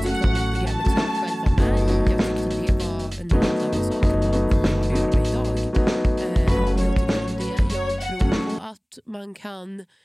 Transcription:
Already playing: F#1
0.03 F#3 A3 C#4 F#4 F#5, closed hi-hat
0.22 A1, kick, closed hi-hat
0.35 closed hi-hat
0.55 closed hi-hat
0.67 A5, closed hi-hat
0.84 F#3 A3 C#4 F#4, kick, closed hi-hat
0.97 snare
1.15 closed hi-hat
1.28 closed hi-hat
1.46 F1, kick, closed hi-hat
1.58 F#1 F#3 A3 B3 D#4, kick, closed hi-hat
1.77 closed hi-hat
1.87 F#3 A3 B3 D#4, closed hi-hat
2.06 A1, kick, closed hi-hat
2.19 snare
2.38 closed hi-hat
2.50 closed hi-hat
2.67 F#1, kick, closed hi-hat
2.80 closed hi-hat
2.99 closed hi-hat
3.11 closed hi-hat
3.29 F#1 F#3 A3 B3, kick, closed hi-hat
3.34 D#4
3.42 snare
3.59 closed hi-hat
3.72 F#1 F#3 A3 B3 D#4, closed hi-hat
3.91 closed hi-hat
4.01 F#1 F#3 A3 B3 D#4, kick, closed hi-hat
4.22 closed hi-hat
4.32 F#3 A3 B3 D#4, closed hi-hat
4.51 F#1, kick, closed hi-hat
4.64 snare
4.83 closed hi-hat
4.92 F#3 A3 B3 D#4, closed hi-hat
5.12 A1, kick, closed hi-hat
5.25 closed hi-hat
5.44 closed hi-hat
5.57 closed hi-hat
5.73 F#3 A3 B3 D#4, kick, closed hi-hat
5.87 snare
6.04 kick, closed hi-hat
6.17 closed hi-hat
6.36 F1, kick, closed hi-hat
6.46 F#1 F#3 A3 C#4 F#4 B4, kick, closed hi-hat
6.67 closed hi-hat
6.76 F#3 A3 C#4 F#4 C#5, closed hi-hat
6.96 A1, kick, closed hi-hat
7.09 snare
7.28 closed hi-hat
7.39 B4, closed hi-hat
7.57 F#1, kick, closed hi-hat
7.70 C#5, closed hi-hat
7.89 closed hi-hat
8.00 F#5, closed hi-hat
8.19 F#1 F#3 A3 C#4 F#4, kick, closed hi-hat
8.32 snare
8.49 closed hi-hat

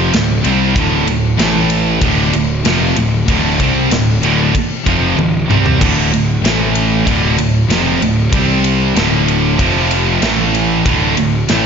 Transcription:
Already playing: F1 F2 C3 F3
0.12 D1 D2 A2, snare, ride
0.42 C2 C3 G3 C4, ride
0.73 D1 D2 A2 D3, kick, ride
0.78 A2
1.05 D1 D2 A2, ride
1.11 D2 A2
1.37 A1 A2 E3 A3, snare, ride
1.42 E3 A3
1.70 ride
1.99 D1 D2 A2 D3, kick, ride
2.31 D1 D2 A2, ride
2.35 D2 A2
2.63 F1 F2 C3 F3, snare, ride
2.94 D1 D2 A2, ride
3.25 D1 D2 A2 D3, kick, ride
3.58 C2 C3 G3 C4, kick, ride
3.89 D1 D2 A2, snare, ride
4.21 D1 D2 A2 D3, ride
4.52 muted overdriven electric guitar stroke, muted distorted electric guitar stroke, muted picked electric bass stroke, kick, ride
4.84 F1 F2 C3 F3, kick, ride
5.16 D1 D2 A2, high tom
5.47 C2 C3 G3 C4, mid tom
5.66 floor tom
5.80 D1 D2 A2 D3, kick, crash
6.12 D1 D2 A2, ride
6.41 A1 A2 E3 A3, ride
6.46 snare
6.75 ride
7.05 D1 D2 A2 D3, kick, ride
7.37 D1 D2 A2, ride
7.68 F1 F2 C3 F3, snare, ride
7.99 D1 D2 A2, ride
8.03 D2
8.31 C2 C3 G3 C4, kick, ride
8.64 ride
8.94 D1 D2 A2 D3, snare, ride
9.28 ride
9.57 F1 F2 C3 F3, kick, ride
9.91 ride
10.22 A1 A2 E3 A3, snare, ride
10.55 ride
10.86 D1 D2 A2 D3, kick, ride
11.17 D1 D2 A2, ride
11.49 A1 A2 E3 A3, snare, ride

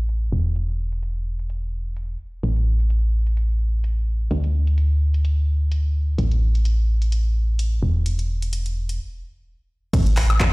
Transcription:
Already playing: A1
0.09 closed hi-hat
0.32 E1
0.56 closed hi-hat
0.69 closed hi-hat
0.92 closed hi-hat
1.03 closed hi-hat
1.39 closed hi-hat
1.50 closed hi-hat
1.97 closed hi-hat
2.43 A1, closed hi-hat
2.56 closed hi-hat
2.80 closed hi-hat
2.90 closed hi-hat
3.27 closed hi-hat
3.37 closed hi-hat
3.84 closed hi-hat
4.31 D2, closed hi-hat
4.44 closed hi-hat
4.67 closed hi-hat
4.78 closed hi-hat
5.14 closed hi-hat
5.25 closed hi-hat
5.72 closed hi-hat
6.18 A1, closed hi-hat
6.32 closed hi-hat
6.55 closed hi-hat
6.65 closed hi-hat
7.02 closed hi-hat
7.12 closed hi-hat
7.59 closed hi-hat
7.83 E1
8.06 closed hi-hat
8.19 closed hi-hat
8.42 closed hi-hat
8.53 closed hi-hat
8.66 closed hi-hat
8.89 closed hi-hat
9.93 A1, kick, closed hi-hat, crash
10.06 closed hi-hat
10.17 clap, open hi-hat
10.30 closed hi-hat, high woodblock
10.40 kick, clap, closed hi-hat

